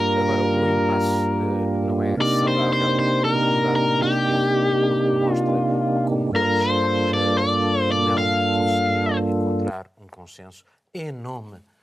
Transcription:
0.00 2.14 G2 medium
0.00 2.15 A#3 medium
0.00 2.15 D4 medium
0.00 2.15 F4 medium
0.00 2.16 G4 medium
0.00 1.89 A#4 medium
2.17 6.30 C3 medium
2.17 6.30 A#3 medium
2.17 6.31 D4 medium
2.17 6.31 D#4 medium
2.17 6.32 G4 medium
2.22 2.47 D5 medium
2.48 2.71 C5 medium
2.73 2.96 C5 medium
2.99 3.24 C5 medium
3.25 3.75 A#4 medium
3.76 4.00 A#4 medium
4.02 5.34 G4 medium
5.34 6.06 F4 medium
6.32 9.71 G2 medium
6.32 9.71 A#3 medium
6.32 9.71 D4 medium
6.32 9.71 F4 medium
6.32 9.71 A4 medium
6.36 6.60 A#4 medium
6.61 7.09 C5 medium
7.14 7.37 D5 medium
7.38 7.91 D5 medium
7.92 8.18 D5 medium
8.18 9.18 F5 loud

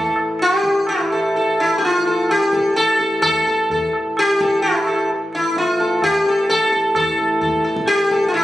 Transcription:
0.00 6.94 A2 medium
0.00 6.95 E3 medium
0.00 0.13 A3 medium
0.00 0.16 A4 soft
0.16 tabla na medium
0.39 0.88 G4 loud
0.39 tabla na medium
0.64 tabla ke medium
0.87 1.32 E4 medium
0.87 tabla na medium
1.11 1.34 A4 soft
1.11 tabla na medium
1.35 1.58 A4 soft
1.35 tabla tin medium
1.58 1.78 E4 medium
1.58 tabla na medium
1.78 1.83 G4 medium
1.78 tabla te medium
1.85 2.31 F4 medium
2.05 2.29 A4 soft
2.05 tabla te medium
2.29 2.74 G4 medium
2.29 tabla na medium
2.53 2.75 A4 soft
2.53 tabla ke medium
2.76 2.98 A4 medium
2.76 tabla te medium
2.99 3.21 A4 soft
2.99 tabla te medium
3.22 3.46 A4 medium
3.22 tabla na loud
3.22 tabla ge medium
3.47 3.69 A4 soft
3.47 tabla te medium
3.70 3.93 A4 soft
3.70 tabla tin medium
3.70 tabla ge medium
3.93 tabla na medium
4.17 4.62 G4 loud
4.17 tabla na medium
4.41 4.62 A4 soft
4.41 tabla ke medium
4.62 5.06 E4 medium
4.62 tabla na medium
4.87 5.09 A4 soft
4.87 tabla na medium
5.10 tabla tin medium
5.33 5.58 E4 medium
5.33 tabla na medium
5.56 6.03 F4 medium
5.56 tabla te medium
5.80 6.02 A4 soft
5.80 tabla te medium
6.02 6.51 G4 medium
6.02 tabla na medium
6.02 tabla ge medium
6.26 6.48 A4 soft
6.26 tabla te medium
6.49 6.71 A4 medium
6.49 tabla te medium
6.72 6.94 A4 soft
6.72 tabla te medium
6.95 8.44 A2 medium
6.95 8.44 E3 medium
6.95 7.40 A4 medium
6.95 tabla na medium
6.95 tabla ge medium
7.18 tabla te medium
7.41 7.63 A4 soft
7.41 tabla tin medium
7.41 tabla ge medium
7.64 7.86 A4 soft
7.64 tabla na medium
7.76 tabla ke medium
7.87 8.28 G4 loud
7.87 tabla na medium
8.11 8.32 A4 soft
8.11 tabla ke medium
8.28 8.34 F4 medium
8.34 8.44 E4 medium
8.34 tabla na medium

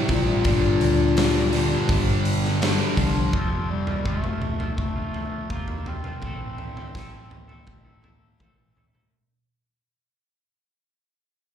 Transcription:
0.00 0.10 A2 medium
0.00 0.42 C3 medium
0.00 0.44 C3 medium
0.00 0.43 G3 medium
0.00 0.44 G3 medium
0.00 0.43 C4 medium
0.00 0.44 C4 medium
0.09 0.40 A1 medium
0.09 2.61 A#2 loud
0.09 0.43 C3 medium
0.09 0.43 G3 medium
0.09 0.44 C4 medium
0.09 kick medium
0.09 open hi-hat medium
0.44 0.76 G1 loud
0.44 1.50 G2 medium
0.44 1.16 G2 loud
0.44 1.51 D3 medium
0.44 1.17 D3 medium
0.44 1.17 G3 loud
0.44 1.51 G3 medium
0.44 kick loud
0.44 open hi-hat medium
0.81 1.73 D2 medium
0.81 open hi-hat medium
1.17 1.52 G2 medium
1.17 1.52 D3 medium
1.17 1.53 G3 medium
1.17 snare loud
1.17 open hi-hat medium
1.52 1.88 G2 medium
1.52 3.32 G2 medium
1.52 1.89 D3 medium
1.52 3.31 D3 medium
1.52 3.30 G3 medium
1.52 1.89 G3 medium
1.52 open hi-hat medium
1.89 2.81 G1 loud
1.89 2.60 G2 medium
1.89 2.61 D3 medium
1.89 2.62 G3 loud
1.89 kick loud
1.89 open hi-hat medium
2.25 open hi-hat medium
2.45 snare soft
2.61 2.96 G2 medium
2.61 2.97 D3 medium
2.61 2.97 G3 medium
2.61 snare loud
2.61 open hi-hat medium
2.96 3.28 C2 loud
2.96 3.31 G2 medium
2.96 3.31 D3 medium
2.96 3.72 F3 medium
2.96 3.31 G3 medium
2.96 kick medium
2.96 open hi-hat medium
3.33 3.95 F1 medium
3.33 4.03 F2 medium
3.33 6.20 F2 medium
3.33 4.03 C3 medium
3.33 6.21 C3 medium
3.33 3.89 F3 medium
3.33 6.22 F3 medium
3.33 3.89 A3 medium
3.33 3.87 C4 loud
3.33 3.86 F4 medium
3.33 kick medium
3.33 floor tom medium
3.70 4.08 G3 medium
3.87 4.04 F3 soft
3.87 4.05 A3 medium
3.87 4.06 C4 medium
3.87 4.05 F4 medium
3.87 floor tom medium
4.04 4.67 F1 medium
4.04 4.59 F2 medium
4.04 4.59 C3 medium
4.04 4.23 F3 medium
4.04 4.23 A3 medium
4.04 4.77 A3 medium
4.04 4.23 C4 medium
4.04 4.21 F4 medium
4.04 kick loud
4.22 4.40 F3 soft
4.22 4.41 A3 medium
4.22 4.41 C4 medium
4.22 4.41 F4 medium
4.22 mid tom medium
4.41 muted clean electric guitar stroke soft
4.41 floor tom medium
4.59 4.97 F3 medium
4.59 4.97 A3 medium
4.59 4.96 C4 medium
4.59 4.95 F4 medium
4.59 floor tom medium
4.77 5.09 F1 medium
4.77 5.52 A3 medium
4.77 kick loud
4.77 floor tom medium
4.96 5.13 F3 soft
4.96 5.70 A3 medium
4.96 5.16 C4 medium
4.96 5.15 F4 medium
5.14 5.50 F3 medium
5.14 5.52 C4 medium
5.14 5.51 F4 medium
5.14 floor tom medium
5.50 6.12 E1 medium
5.50 6.04 C3 medium
5.50 5.70 F3 medium
5.50 5.89 A#3 medium
5.50 5.69 C4 medium
5.50 5.67 F4 medium
5.50 kick medium
5.68 5.85 F3 soft
5.68 5.87 A3 medium
5.68 5.87 C4 medium
5.68 5.88 F4 medium
5.68 floor tom medium
5.86 6.06 F3 medium
5.86 6.06 A3 medium
5.86 6.05 C4 medium
5.86 8.41 C4 medium
5.86 6.03 F4 medium
5.86 floor tom medium
6.04 6.21 F3 medium
6.04 6.24 A3 medium
6.04 6.25 C4 soft
6.04 6.20 F4 medium
6.04 mid tom medium
6.22 6.84 A1 medium
6.22 9.10 A2 medium
6.22 6.93 A2 medium
6.22 6.93 E3 medium
6.22 9.11 E3 medium
6.22 6.78 A3 medium
6.22 6.77 C4 medium
6.22 6.76 E4 medium
6.22 6.75 A4 medium
6.22 kick medium
6.22 floor tom medium
6.26 9.12 A3 medium
6.58 floor tom medium
6.76 6.94 A3 soft
6.76 6.94 C4 soft
6.76 6.94 E4 medium
6.76 6.95 A4 medium
6.76 floor tom medium
6.94 7.57 A1 medium
6.94 7.48 A2 medium
6.94 7.49 E3 medium
6.94 7.13 A3 medium
6.94 7.13 C4 medium
6.94 7.12 E4 medium
6.94 7.11 A4 medium
6.94 kick loud
6.94 snare medium
7.12 7.29 A3 soft
7.12 7.30 C4 soft
7.12 7.31 E4 medium
7.12 7.30 A4 medium
7.31 muted clean electric guitar stroke soft
7.31 floor tom medium
7.48 7.86 A3 medium
7.48 7.86 C4 medium
7.48 7.85 E4 medium
7.48 7.84 A4 medium
7.48 floor tom medium
7.67 8.29 A1 medium
7.67 kick medium
7.67 floor tom medium
7.85 8.01 A3 medium
7.85 8.02 C4 medium
7.85 8.02 E4 medium
7.85 8.03 A4 medium
8.02 8.39 A3 medium
8.02 8.39 C4 medium
8.02 8.40 E4 medium
8.02 8.40 A4 medium
8.02 floor tom medium
8.39 9.02 A1 medium
8.39 8.94 A2 medium
8.39 8.94 E3 medium
8.39 8.58 A3 medium
8.39 8.57 C4 medium
8.39 8.57 E4 medium
8.39 8.56 A4 medium
8.39 kick medium
8.39 mid tom medium
8.57 8.74 A3 soft
8.57 8.75 C4 soft
8.57 8.76 E4 soft
8.57 8.77 A4 medium
8.75 8.95 A3 medium
8.75 8.94 C4 medium
8.75 8.93 E4 medium
8.75 8.92 A4 medium
8.75 floor tom medium
8.93 9.11 A3 soft
8.93 9.10 C4 soft
8.93 9.10 E4 soft
8.93 9.10 A4 medium
8.93 mid tom medium

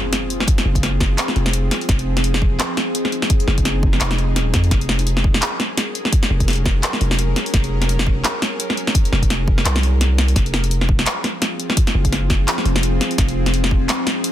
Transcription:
0.00 4.67 F3 medium
0.00 4.67 C4 medium
0.00 1.86 F4 medium
0.00 10.32 G#4 medium
0.00 impact medium
0.13 snare medium
0.13 closed hi-hat medium
0.30 closed hi-hat soft
0.40 snare medium
0.48 kick loud
0.48 closed hi-hat medium
0.58 snare medium
0.58 closed hi-hat soft
0.65 1.17 F#1 loud
0.75 kick medium
0.75 closed hi-hat soft
0.83 snare medium
0.83 open hi-hat medium
1.00 kick loud
1.00 snare medium
1.18 clap loud
1.18 closed hi-hat medium
1.28 snare medium
1.36 1.70 F1 loud
1.36 open hi-hat soft
1.46 snare medium
1.53 closed hi-hat medium
1.71 snare medium
1.71 open hi-hat medium
1.81 open hi-hat soft
1.88 2.58 F1 medium
1.88 4.68 D#4 medium
1.88 kick loud
1.88 snare medium
1.88 closed hi-hat medium
1.99 closed hi-hat soft
2.17 snare medium
2.17 closed hi-hat soft
2.24 open hi-hat medium
2.34 snare medium
2.42 kick loud
2.60 clap loud
2.60 snare medium
2.60 closed hi-hat medium
2.77 snare medium
2.77 open hi-hat soft
2.95 closed hi-hat medium
3.05 snare soft
3.12 closed hi-hat soft
3.22 snare medium
3.30 kick loud
3.30 closed hi-hat medium
3.40 closed hi-hat soft
3.48 3.99 F#1 loud
3.48 snare soft
3.58 kick medium
3.58 closed hi-hat soft
3.65 snare medium
3.65 open hi-hat medium
3.83 kick loud
3.93 snare medium
4.01 4.52 F1 loud
4.01 clap loud
4.01 closed hi-hat medium
4.11 snare medium
4.19 open hi-hat soft
4.36 snare medium
4.36 closed hi-hat medium
4.54 4.70 F2 loud
4.54 kick medium
4.54 snare medium
4.54 open hi-hat medium
4.64 open hi-hat soft
4.70 5.41 F1 loud
4.70 10.32 F#3 medium
4.70 10.32 C#4 medium
4.70 10.32 A#4 medium
4.70 kick loud
4.70 snare medium
4.70 closed hi-hat medium
4.81 closed hi-hat soft
4.89 snare medium
4.99 closed hi-hat soft
5.07 open hi-hat medium
5.17 snare medium
5.24 kick loud
5.34 snare medium
5.42 clap loud
5.42 closed hi-hat medium
5.60 snare medium
5.60 open hi-hat soft
5.77 snare medium
5.77 closed hi-hat medium
5.95 closed hi-hat soft
6.05 snare soft
6.12 kick loud
6.12 closed hi-hat medium
6.23 snare medium
6.23 closed hi-hat soft
6.30 6.82 F1 loud
6.40 kick medium
6.40 closed hi-hat soft
6.48 snare medium
6.48 open hi-hat medium
6.51 open hi-hat medium
6.53 open hi-hat soft
6.56 open hi-hat soft
6.66 kick loud
6.66 snare medium
6.83 clap loud
6.83 closed hi-hat medium
6.93 snare medium
7.01 7.35 F1 loud
7.01 open hi-hat soft
7.11 snare medium
7.19 closed hi-hat medium
7.36 snare medium
7.36 open hi-hat medium
7.46 open hi-hat soft
7.54 8.23 F1 loud
7.54 kick loud
7.54 snare medium
7.54 closed hi-hat medium
7.64 closed hi-hat soft
7.82 snare medium
7.82 closed hi-hat soft
7.89 open hi-hat medium
7.99 snare medium
8.07 kick loud
8.24 clap loud
8.24 snare medium
8.24 closed hi-hat medium
8.42 snare medium
8.42 open hi-hat soft
8.60 closed hi-hat medium
8.70 snare medium
8.77 closed hi-hat soft
8.87 snare medium
8.95 kick loud
8.95 closed hi-hat medium
9.05 closed hi-hat soft
9.13 9.64 F1 loud
9.13 snare medium
9.22 kick medium
9.22 closed hi-hat soft
9.30 snare medium
9.30 open hi-hat medium
9.48 kick loud
9.58 snare medium
9.65 10.35 C2 medium
9.65 clap loud
9.65 closed hi-hat medium
9.76 snare medium
9.83 open hi-hat soft
10.01 snare medium
10.01 closed hi-hat medium
10.18 snare medium
10.18 open hi-hat medium
10.28 open hi-hat soft
10.36 11.05 F1 loud
10.36 14.31 F3 medium
10.36 14.31 C4 medium
10.36 13.15 F4 medium
10.36 14.31 G#4 medium
10.36 kick loud
10.36 snare medium
10.36 closed hi-hat medium
10.46 closed hi-hat soft
10.54 snare medium
10.64 closed hi-hat soft
10.71 open hi-hat medium
10.81 snare medium
10.89 kick loud
10.99 snare medium
11.06 clap loud
11.06 closed hi-hat medium
11.24 snare medium
11.24 open hi-hat soft
11.42 snare medium
11.42 closed hi-hat medium
11.60 closed hi-hat soft
11.70 snare medium
11.77 kick loud
11.77 closed hi-hat medium
11.87 snare medium
11.87 closed hi-hat soft
11.95 12.46 F#1 loud
12.05 kick medium
12.05 closed hi-hat soft
12.13 snare medium
12.13 open hi-hat medium
12.30 kick loud
12.30 snare medium
12.48 clap loud
12.48 closed hi-hat medium
12.58 snare medium
12.65 12.99 F1 loud
12.65 open hi-hat soft
12.76 snare medium
12.83 closed hi-hat medium
13.01 snare medium
13.01 open hi-hat medium
13.11 open hi-hat soft
13.18 13.88 F1 medium
13.18 14.31 D#4 medium
13.18 kick loud
13.18 snare medium
13.18 closed hi-hat medium
13.29 closed hi-hat soft
13.46 snare medium
13.46 closed hi-hat soft
13.54 open hi-hat medium
13.64 snare medium
13.71 kick loud
13.89 clap loud
13.89 snare medium
13.89 closed hi-hat medium
14.07 snare medium
14.07 open hi-hat soft
14.24 closed hi-hat medium

